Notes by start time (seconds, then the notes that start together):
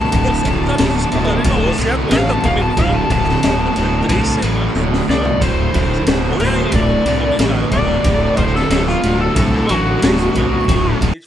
Already playing: A5
0.12 D1 D2 A2, kick, ride
0.45 D1 D2 A2, kick, ride
0.78 D1 D2 B2, snare, ride
1.12 D1 D2 B2, ride
1.44 D1 D2 A2, kick, ride
1.78 C2 D2 A2, ride
2.09 A1 D2 B2 F5, snare, ride
2.29 A5
2.43 D1 D2 B2 F5, kick, ride
2.61 A5
2.77 D1 D2 A2 F5, kick, ride
2.94 A5
3.10 D1 D2 A2 A5, kick, ride
3.28 snare
3.43 D1 D2 B2, snare, ride
3.76 D1 D2 B2, ride
4.09 C2 D2 A2, kick, ride
4.42 A1 D2 A2, ride
4.74 D1 D2 B2, high tom
4.93 snare
5.08 C2 D2 B2 D5, snare
5.25 floor tom
5.39 D1 D2 A2 C5, kick, ride
5.72 D1 D2 A2, kick, ride
6.06 D1 D2 B2, snare, ride
6.39 D1 D2 B2 C5, ride
6.72 D1 D2 A2 D5, kick, ride
7.06 C2 D2 A2, ride
7.39 A1 D2 B2, snare, ride
7.71 D1 D2 B2 D5, kick, ride
8.04 D1 D2 A2, kick, ride
8.37 D1 D2 A2 C5, kick, ride
8.55 A4, snare
8.70 D1 D2 B2, snare, ride
8.88 F4
9.03 D1 D2 B2, ride
9.21 A4
9.35 C2 D2 A2, kick, ride
9.69 A1 D2 A2 F#4, ride
10.02 D1 D2 B2, snare, ride
10.35 C2 D2 B2, kick, ride
10.68 D1 D2 A2, kick, ride
11.01 D1 D2 A2, kick, ride